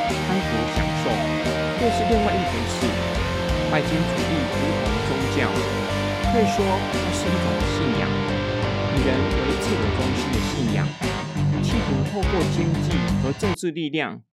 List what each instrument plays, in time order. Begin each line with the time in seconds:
0.07 fingered electric bass D#2, distorted electric guitar D#3 G3 A#3 D#4, lead electric guitar G5, snare, open hi-hat
0.11 lead electric guitar D#5
0.40 fingered electric bass D#2, overdriven electric guitar D#3 A#3 D#4, open hi-hat
0.44 distorted electric guitar D#3 G3 A#3 D#4
0.76 fingered electric bass D#3, distorted electric guitar D#3 G3 A#3 D#4, lead electric guitar G5, kick, open hi-hat
0.81 lead electric guitar D#5
1.09 fingered electric bass D#2, distorted electric guitar D#3 G3 A#3 D#4, lead electric guitar D#5, open hi-hat
1.15 lead electric guitar C5
1.41 fingered electric bass D#2, overdriven electric guitar D#3 A#3 D#4, open hi-hat
1.45 distorted electric guitar D#3 G3 A#3 D#4, lead electric guitar A#4 D#5, snare
1.76 fingered electric bass F1, overdriven electric guitar F2, distorted electric guitar C3, open hi-hat
1.80 distorted electric guitar F2 F3 A3 C4, lead electric guitar C5 F5
2.12 fingered electric bass F1, distorted electric guitar F2 C3 F3 A3 C4, kick, open hi-hat
2.45 fingered electric bass F1, distorted electric guitar F2 C3 F3 A3 C4, open hi-hat
2.80 fingered electric bass F1, distorted electric guitar F2 C3 F3 A3 C4, lead electric guitar D5, snare, open hi-hat
2.86 lead electric guitar A4
3.15 fingered electric bass F1, distorted electric guitar F2 C3 F3 A3 C4, lead electric guitar A4 C5, kick, open hi-hat
3.49 fingered electric bass D#2, distorted electric guitar F2 C3 F3 A3 C4, kick, open hi-hat
3.83 fingered electric bass A#1, distorted electric guitar F2 C3 F3 A3 C4, open hi-hat
4.17 fingered electric bass F1, distorted electric guitar F2 C3 F3 A3 C4, lead electric guitar A4 D5, snare, open hi-hat
4.51 fingered electric bass G1, distorted electric guitar G2 D3 G3 A#3 D4, lead electric guitar G4 C5, open hi-hat
4.85 fingered electric bass G1, distorted electric guitar G2 D3 G3 A#3 D4, lead electric guitar G4 A#4, kick, open hi-hat
5.20 fingered electric bass G1, distorted electric guitar G2 D3 G3 A#3 D4, open hi-hat
5.55 fingered electric bass G1, distorted electric guitar G2 D3 G3 A#3 D4, snare, open hi-hat
5.88 fingered electric bass G1, distorted electric guitar G2 D3 G3 A#3 D4, lead electric guitar A#4 D5, open hi-hat
6.23 distorted electric guitar G2 D3 G3 A#3 D4, fingered electric bass G2, lead electric guitar D5 F5, kick, open hi-hat
6.57 fingered electric bass G1, distorted electric guitar G2 D3 G3 A#3 D4, lead electric guitar D#5 G5, open hi-hat
6.91 fingered electric bass F1, distorted electric guitar G2 D3 G3 A#3 D4, lead electric guitar A#4 D5, snare, open hi-hat
7.24 fingered electric bass F2, distorted electric guitar G2 D3 G3 A#3 D4, lead electric guitar A4 C5, open hi-hat
7.58 fingered electric bass G1, distorted electric guitar G2 D3 G3 A#3 D4, lead electric guitar A#4, kick, snare
7.65 lead electric guitar G4
7.93 fingered electric bass G1, distorted electric guitar G2 D3 G3 A#3 D4, lead electric guitar A#4, high tom
7.98 lead electric guitar G4
8.27 fingered electric bass G1, distorted electric guitar G2 D3 G3 A#3 D4, lead electric guitar C5, mid tom
8.31 lead electric guitar G4
8.62 fingered electric bass G1, distorted electric guitar G2 D3 G3 A#3 D4, lead electric guitar D5, mid tom
8.69 lead electric guitar A#4
8.96 fingered electric bass F1, distorted electric guitar G2 D3 G3 A#3 D4, lead electric guitar G4 A#4, kick, snare
9.14 mid tom
9.31 fingered electric bass C2, distorted electric guitar G2 D3 G3 A#3 D4, kick
9.49 snare
9.64 fingered electric bass G1, distorted electric guitar G2 D3 G3 A#3 D4, snare
9.82 floor tom
9.99 distorted electric guitar G2 D3 G3 A#3 D4, snare
10.17 snare
10.32 fingered electric bass G1, distorted electric guitar G2 D3, kick, crash
10.51 fingered electric bass G1, distorted electric guitar G2 D3
10.68 fingered electric bass G1, distorted electric guitar G2 D3, crash
10.84 muted overdriven electric guitar stroke, muted fingered electric bass stroke, muted distorted electric guitar stroke
11.02 fingered electric bass G#1, distorted electric guitar G#2 D#3, snare, crash
11.19 muted overdriven electric guitar stroke, muted fingered electric bass stroke, muted distorted electric guitar stroke
11.37 fingered electric bass G1, distorted electric guitar G2 D3, crash
11.52 fingered electric bass G1, overdriven electric guitar G2
11.56 distorted electric guitar G2 D3
11.71 fingered electric bass G1, distorted electric guitar G2 D3, kick, crash
11.88 fingered electric bass G1, distorted electric guitar G2 D3
12.05 muted fingered electric bass stroke, muted overdriven electric guitar stroke, muted distorted electric guitar stroke, crash
12.22 fingered electric bass C#2, distorted electric guitar C#3 G#3, kick
12.38 fingered electric bass G1, distorted electric guitar G2 D3, snare, crash
12.56 fingered electric bass G1, distorted electric guitar G2 D3
12.74 fingered electric bass G1, distorted electric guitar G2 D3, crash
12.91 fingered electric bass A#1, distorted electric guitar A#2 F3, kick
13.08 fingered electric bass G1, distorted electric guitar G2 D3, kick, crash
13.26 muted overdriven electric guitar stroke, muted fingered electric bass stroke, muted distorted electric guitar stroke
13.43 fingered electric bass G1, distorted electric guitar G2 D3, crash